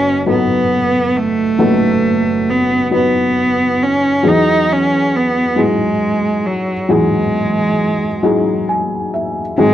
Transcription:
0.00 1.55 F#1 medium
0.00 1.55 F#2 soft
0.00 0.26 F#3 medium
0.00 0.26 B3 medium
0.00 0.25 C#4 medium
0.00 0.26 D#4 medium
0.00 0.27 A4 medium
0.26 1.42 F#3 medium
0.26 1.43 B3 medium
0.26 1.18 B3 medium
0.26 1.43 D#4 medium
0.26 1.43 A4 medium
1.17 2.51 A3 medium
1.58 4.20 F#1 medium
1.58 4.20 F#2 soft
1.58 2.75 F#3 medium
1.58 2.75 B3 medium
1.58 2.75 D#4 medium
1.58 2.75 A4 medium
2.50 2.93 B3 medium
2.91 4.07 F#3 medium
2.91 4.07 B3 soft
2.91 3.85 B3 medium
2.91 4.07 D#4 soft
2.91 4.08 B4 medium
3.83 4.29 C#4 medium
4.23 6.85 E2 medium
4.23 5.39 E3 medium
4.23 5.39 F#3 medium
4.23 5.39 D#4 medium
4.23 5.40 G#4 medium
4.28 4.74 D#4 medium
4.72 5.18 C#4 medium
5.16 5.61 B3 medium
5.56 6.72 F#3 medium
5.56 6.48 G#3 medium
5.56 6.73 D#4 soft
5.56 6.73 E4 medium
5.56 6.73 G#4 medium
6.47 6.94 F#3 medium
6.89 9.53 E2 soft
6.89 8.06 F#3 medium
6.89 8.69 G#3 medium
6.89 8.07 D#4 medium
6.89 8.07 E4 medium
6.89 8.07 G#4 medium
8.23 9.40 F#3 medium
8.23 9.41 D#4 medium
8.23 9.41 E4 medium
8.23 9.41 G#4 medium
8.69 9.10 G#5 medium
9.14 9.55 E5 soft
9.58 9.73 G#1 soft
9.58 9.73 G#2 medium
9.58 9.73 F#3 medium
9.58 9.73 G#3 medium
9.58 9.73 C4 medium
9.58 9.73 D#4 medium
9.58 9.73 G#4 medium

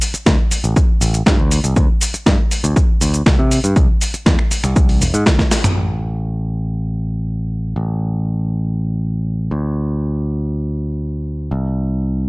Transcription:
0.01 open hi-hat loud
0.01 shaker medium
0.14 muted picked electric bass stroke soft
0.14 closed hi-hat medium
0.14 shaker soft
0.26 0.36 D2 medium
0.26 kick loud
0.26 snare loud
0.26 closed hi-hat medium
0.26 shaker soft
0.51 muted picked electric bass stroke soft
0.51 open hi-hat loud
0.51 shaker medium
0.64 0.74 A1 loud
0.64 closed hi-hat medium
0.64 shaker soft
0.76 kick loud
0.76 closed hi-hat soft
0.76 shaker soft
1.01 1.21 A1 medium
1.01 open hi-hat medium
1.01 shaker medium
1.14 closed hi-hat medium
1.14 shaker soft
1.26 1.36 G2 medium
1.26 kick loud
1.26 snare loud
1.26 closed hi-hat medium
1.26 shaker soft
1.39 1.58 D2 medium
1.51 open hi-hat loud
1.51 shaker medium
1.64 1.74 C2 medium
1.64 closed hi-hat medium
1.64 shaker soft
1.76 1.86 D2 loud
1.76 kick loud
1.76 closed hi-hat soft
1.76 shaker soft
2.01 open hi-hat loud
2.01 shaker medium
2.14 muted picked electric bass stroke soft
2.14 closed hi-hat medium
2.14 shaker soft
2.26 2.36 G2 medium
2.26 kick loud
2.26 snare loud
2.26 closed hi-hat medium
2.26 shaker soft
2.51 open hi-hat loud
2.51 shaker medium
2.64 2.74 D2 loud
2.64 closed hi-hat medium
2.64 shaker soft
2.76 kick loud
2.76 closed hi-hat medium
2.76 shaker soft
3.01 3.21 D2 medium
3.01 open hi-hat loud
3.01 shaker medium
3.14 closed hi-hat medium
3.14 shaker soft
3.26 3.36 C2 medium
3.26 kick loud
3.26 snare loud
3.26 closed hi-hat medium
3.26 shaker soft
3.39 3.58 C3 loud
3.51 open hi-hat loud
3.51 shaker medium
3.64 3.74 G2 medium
3.64 closed hi-hat medium
3.64 shaker soft
3.76 3.86 C2 loud
3.76 kick loud
3.76 closed hi-hat medium
3.76 shaker soft
4.01 open hi-hat loud
4.01 shaker medium
4.14 muted picked electric bass stroke soft
4.14 closed hi-hat medium
4.14 shaker soft
4.26 4.36 E2 medium
4.26 kick loud
4.26 snare loud
4.26 closed hi-hat soft
4.26 shaker soft
4.39 finger snap medium
4.51 muted picked electric bass stroke soft
4.51 open hi-hat loud
4.51 shaker medium
4.64 5.03 C2 medium
4.64 finger snap medium
4.64 closed hi-hat medium
4.64 shaker soft
4.76 kick loud
4.76 closed hi-hat medium
4.76 shaker soft
4.89 open hi-hat medium
5.01 5.11 E1 medium
5.01 open hi-hat loud
5.01 shaker medium
5.14 5.23 G#2 loud
5.14 closed hi-hat medium
5.14 shaker soft
5.26 kick loud
5.26 snare loud
5.26 closed hi-hat medium
5.26 high tom medium
5.26 shaker soft
5.39 kick medium
5.39 snare medium
5.51 snare medium
5.51 open hi-hat loud
5.51 shaker medium
5.64 closed hi-hat medium
5.64 mid tom medium
5.64 shaker soft
5.76 7.74 A1 medium
7.76 9.49 A1 medium
9.51 11.49 D2 medium
11.51 12.29 C2 medium

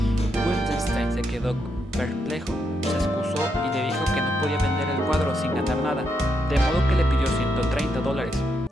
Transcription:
0.00 0.32 G#1 medium
0.00 0.19 C3 medium
0.00 0.19 G3 medium
0.00 0.20 A#3 medium
0.00 0.20 E4 medium
0.17 snare soft
0.17 ride soft
0.33 0.86 G1 medium
0.33 0.72 G2 medium
0.33 1.40 F3 medium
0.33 0.73 F3 medium
0.33 1.41 A#3 medium
0.33 0.73 A#3 medium
0.33 1.41 D4 medium
0.33 0.73 D4 medium
0.33 0.86 F4 medium
0.33 1.41 G4 medium
0.33 1.41 A4 soft
0.33 0.86 A#4 medium
0.33 0.86 D5 medium
0.33 0.86 G5 medium
0.33 ride medium
0.52 snare soft
0.69 snare soft
0.86 1.39 A#1 medium
0.86 1.26 G2 medium
0.86 1.26 F3 medium
0.86 1.26 A#3 medium
0.86 1.26 D4 medium
0.86 1.12 F4 medium
0.86 1.12 A#4 medium
0.86 1.12 D5 medium
0.86 1.12 G5 medium
0.86 hi-hat pedal soft
0.86 ride medium
1.24 ride medium
1.40 1.59 C2 medium
1.40 1.79 C3 medium
1.40 1.79 G3 medium
1.40 1.80 A#3 soft
1.40 1.80 E4 medium
1.59 1.76 A#1 medium
1.76 1.93 G1 medium
1.93 2.46 E2 medium
1.93 2.32 C3 medium
1.93 2.32 G3 medium
1.93 2.32 A#3 medium
1.93 2.33 E4 medium
1.93 hi-hat pedal soft
1.93 ride medium
2.30 ride soft
2.46 2.85 F2 soft
2.46 2.99 F2 medium
2.46 2.86 D#3 medium
2.46 3.97 F3 medium
2.46 3.97 A3 soft
2.46 2.86 A3 medium
2.46 3.98 C4 soft
2.46 2.86 C4 medium
2.46 3.97 D#4 soft
2.46 3.98 G4 medium
2.46 ride medium
2.83 3.34 C4 medium
2.83 3.34 F4 medium
2.83 3.34 A4 medium
2.83 3.34 D5 medium
2.83 snare medium
2.83 ride medium
2.99 3.39 F2 medium
2.99 3.52 G2 medium
2.99 3.39 D#3 medium
2.99 3.39 A3 medium
2.99 3.39 C4 medium
2.99 hi-hat pedal medium
3.36 3.53 C4 medium
3.36 3.48 D#4 medium
3.36 3.53 F4 medium
3.36 3.49 A4 medium
3.36 3.53 A4 medium
3.36 3.48 C5 medium
3.36 3.53 D#5 medium
3.36 3.48 F5 medium
3.36 ride medium
3.53 3.92 F2 soft
3.53 4.05 A2 medium
3.53 3.92 D#3 soft
3.53 3.92 A3 soft
3.53 3.93 C4 medium
3.53 3.88 D#4 medium
3.53 3.88 A4 medium
3.53 3.88 C5 medium
3.53 3.88 F5 medium
3.71 snare soft
3.89 4.44 F4 medium
3.89 4.44 C5 medium
3.89 4.44 D#5 medium
3.89 4.44 G5 loud
3.89 snare soft
4.06 4.45 F2 medium
4.06 4.58 G2 medium
4.06 4.45 D#3 medium
4.06 4.46 A3 medium
4.06 4.46 C4 medium
4.06 hi-hat pedal medium
4.06 ride medium
4.43 4.98 D#4 medium
4.43 4.98 A4 medium
4.43 4.98 C5 medium
4.43 4.98 F#5 loud
4.43 ride soft
4.59 5.12 F#2 medium
4.59 4.99 F#2 soft
4.59 4.99 D#3 soft
4.59 4.99 A3 medium
4.59 5.00 C4 medium
4.59 ride medium
4.96 5.12 F#3 medium
4.96 5.12 A3 medium
4.96 5.12 C4 medium
4.96 5.51 C4 medium
4.96 5.12 D#4 medium
4.96 5.51 F#4 medium
4.96 5.12 G#4 medium
4.96 5.51 A4 medium
4.96 5.51 D#5 medium
5.13 5.65 F2 medium
5.13 5.52 F#2 medium
5.13 5.52 D#3 medium
5.13 5.52 A3 medium
5.13 5.52 C4 medium
5.13 hi-hat pedal soft
5.13 ride medium
5.50 6.17 F#3 medium
5.50 6.17 A3 medium
5.50 6.05 A3 medium
5.50 6.17 C4 medium
5.50 6.18 D#4 medium
5.50 6.05 D#4 medium
5.50 6.05 F#4 medium
5.50 6.18 G#4 medium
5.50 6.04 C5 medium
5.66 6.01 D#2 medium
5.66 6.05 F#2 soft
5.66 6.06 D#3 soft
5.66 6.06 A3 soft
5.66 6.06 C4 medium
5.66 ride medium
6.03 6.55 C4 medium
6.03 6.54 F#4 medium
6.03 6.54 A4 medium
6.03 6.54 D#5 medium
6.03 muted upright bass stroke soft
6.19 6.72 B1 medium
6.19 6.58 F#2 medium
6.19 6.58 D#3 medium
6.19 6.59 A3 medium
6.19 6.59 C4 medium
6.19 hi-hat pedal soft
6.19 ride medium
6.56 8.67 C4 medium
6.56 6.68 E4 medium
6.56 8.67 G4 medium
6.56 6.68 A#4 medium
6.56 8.67 A#4 medium
6.56 6.68 C5 medium
6.56 8.67 E5 medium
6.56 6.68 G5 medium
6.56 kick medium
6.56 crash medium
6.73 7.25 C2 medium
6.73 7.11 C3 soft
6.73 7.12 G3 medium
6.73 7.12 A#3 soft
6.73 7.13 E4 medium
7.26 7.78 A1 medium
7.26 7.65 C3 medium
7.26 7.65 G3 medium
7.26 7.65 A#3 medium
7.26 7.66 E4 medium
7.26 snare soft
7.26 hi-hat pedal medium
7.26 ride medium
7.63 kick medium
7.63 ride soft
7.79 8.31 A#1 medium
7.79 8.18 C3 medium
7.79 8.18 G3 medium
7.79 8.19 A#3 medium
7.79 8.19 E4 medium
7.79 ride medium
8.32 8.67 C2 medium
8.32 8.67 C3 medium
8.32 8.67 G3 medium
8.32 8.67 A#3 medium
8.32 8.67 E4 medium
8.32 hi-hat pedal soft
8.32 ride medium

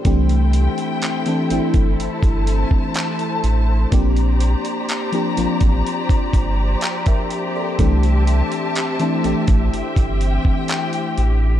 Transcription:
0.00 0.27 C5 medium
0.05 0.68 C2 medium
0.05 0.99 E3 medium
0.05 0.99 A3 medium
0.05 0.99 C4 medium
0.05 0.99 D4 medium
0.05 3.88 E4 medium
0.05 1.00 G4 medium
0.05 3.88 A4 medium
0.05 11.60 C5 medium
0.05 1.97 G5 medium
0.05 kick loud
0.05 closed hi-hat medium
0.29 closed hi-hat soft
0.53 closed hi-hat medium
0.78 closed hi-hat medium
1.02 clap loud
1.02 closed hi-hat medium
1.26 1.45 E3 medium
1.26 1.45 A3 medium
1.26 1.45 C4 medium
1.26 1.46 D4 medium
1.26 1.46 A4 medium
1.26 closed hi-hat soft
1.50 1.60 G1 soft
1.50 3.00 E3 medium
1.50 3.00 A3 medium
1.50 3.00 C4 medium
1.50 3.01 D4 medium
1.50 3.01 E4 medium
1.50 closed hi-hat medium
1.74 1.95 G1 medium
1.74 kick medium
1.74 closed hi-hat medium
1.98 2.08 G1 soft
1.98 3.90 A5 medium
1.98 closed hi-hat medium
2.23 2.65 G1 medium
2.23 kick medium
2.23 closed hi-hat soft
2.47 closed hi-hat medium
2.71 kick medium
2.94 clap loud
2.94 closed hi-hat medium
3.19 closed hi-hat soft
3.44 3.86 A1 medium
3.44 closed hi-hat medium
3.91 4.55 A#1 loud
3.91 4.86 F3 medium
3.91 4.86 A#3 medium
3.91 4.86 C4 medium
3.91 4.86 D4 medium
3.91 11.60 G4 medium
3.91 4.87 G4 medium
3.91 7.75 D5 medium
3.91 7.75 A#5 medium
3.91 kick loud
3.91 closed hi-hat medium
4.16 closed hi-hat soft
4.40 closed hi-hat medium
4.65 closed hi-hat medium
4.89 clap loud
4.89 closed hi-hat medium
5.12 5.31 F3 medium
5.12 5.32 A#3 medium
5.12 5.32 C4 medium
5.12 5.32 D4 medium
5.12 5.33 G4 medium
5.12 closed hi-hat soft
5.37 5.47 A1 soft
5.37 6.87 F3 medium
5.37 6.87 A#3 medium
5.37 6.87 C4 medium
5.37 6.88 D4 medium
5.37 6.88 F4 medium
5.37 closed hi-hat medium
5.61 5.82 A1 medium
5.61 kick medium
5.61 closed hi-hat medium
5.87 closed hi-hat medium
6.09 6.19 G1 soft
6.09 kick loud
6.09 closed hi-hat soft
6.33 6.76 G1 medium
6.33 kick medium
6.33 closed hi-hat medium
6.81 7.06 D5 medium
6.81 7.06 G5 medium
6.81 clap loud
6.81 closed hi-hat medium
7.06 7.53 A#4 medium
7.06 7.53 E5 medium
7.06 kick medium
7.06 closed hi-hat soft
7.30 closed hi-hat medium
7.56 8.02 A4 medium
7.56 8.01 D5 medium
7.78 8.42 C2 medium
7.78 8.73 E3 medium
7.78 8.73 A3 medium
7.78 8.73 C4 medium
7.78 8.73 D4 medium
7.78 8.74 G4 medium
7.78 11.60 E5 medium
7.78 9.71 A5 medium
7.78 kick loud
7.78 closed hi-hat medium
8.03 closed hi-hat soft
8.27 closed hi-hat medium
8.52 closed hi-hat medium
8.75 clap loud
8.75 closed hi-hat medium
8.99 9.19 E3 medium
8.99 9.19 A3 medium
8.99 9.19 C4 medium
8.99 9.19 D4 medium
8.99 9.20 E4 medium
8.99 closed hi-hat soft
9.24 9.34 A1 soft
9.24 10.74 E3 medium
9.24 10.74 A3 medium
9.24 10.75 C4 medium
9.24 10.75 D4 medium
9.24 10.75 G4 medium
9.24 closed hi-hat medium
9.48 9.69 A1 medium
9.48 kick medium
9.48 closed hi-hat medium
9.73 9.82 G1 soft
9.73 11.60 G5 medium
9.73 closed hi-hat medium
9.96 10.39 G1 medium
9.96 kick loud
9.96 closed hi-hat soft
10.21 closed hi-hat medium
10.45 kick medium
10.68 clap loud
10.68 closed hi-hat medium
10.93 closed hi-hat soft
11.18 11.60 A1 loud
11.18 closed hi-hat medium

